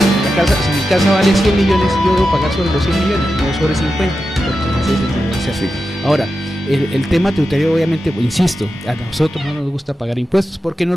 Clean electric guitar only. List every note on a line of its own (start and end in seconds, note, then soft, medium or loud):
1.44 1.91 G3 medium
1.44 1.71 D4 medium
1.44 1.69 E4 medium
1.44 1.67 B4 medium
1.68 1.93 D4 medium
1.68 1.93 E4 medium
1.68 1.94 B4 medium
1.92 2.15 G3 medium
1.92 2.19 D4 medium
1.92 2.16 E4 medium
1.92 2.15 B4 medium
2.17 2.88 E3 medium
2.17 2.89 G3 medium
2.17 2.91 D4 medium
2.17 2.91 E4 medium
2.17 2.92 B4 medium
2.89 3.37 E3 medium
2.89 3.37 G3 loud
2.89 3.16 D4 loud
2.89 3.14 E4 loud
2.89 3.12 B4 loud
3.13 3.39 D4 soft
3.13 3.38 E4 medium
3.13 3.37 B4 medium
3.38 3.87 D3 medium
3.38 3.86 A3 medium
3.38 3.64 D4 loud
3.38 3.63 F#4 medium
3.38 3.62 A4 medium
3.63 3.87 D4 medium
3.63 3.88 F#4 medium
3.63 3.89 A4 medium
3.87 4.34 A3 medium
3.87 4.13 D4 medium
3.87 4.12 F#4 medium
3.87 4.10 A4 medium
4.11 4.36 D4 medium
4.11 4.35 F#4 medium
4.11 4.34 A4 medium
4.36 4.83 E3 medium
4.36 4.84 G3 medium
4.36 4.84 D4 medium
4.36 4.85 E4 medium
4.36 4.86 B4 medium
4.84 5.32 E3 medium
4.84 5.31 G3 medium
4.84 5.10 D4 medium
4.84 5.09 E4 medium
4.84 5.07 B4 medium
5.08 5.33 D4 soft
5.08 5.33 E4 medium
5.08 5.32 B4 medium
5.32 9.53 G3 medium
5.32 9.54 B3 medium
5.32 9.55 E4 medium
5.32 9.56 B4 medium
5.36 9.57 D5 medium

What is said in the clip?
Si la casa, si mi casa vale 100 millones, yo debo pagar sobre los 100 millones, no sobre 50, porque ese es el deber ser. Ahora, el, el, tema tributario, obviamente, insisto, a nosotros no nos gusta pagar impuestos porque no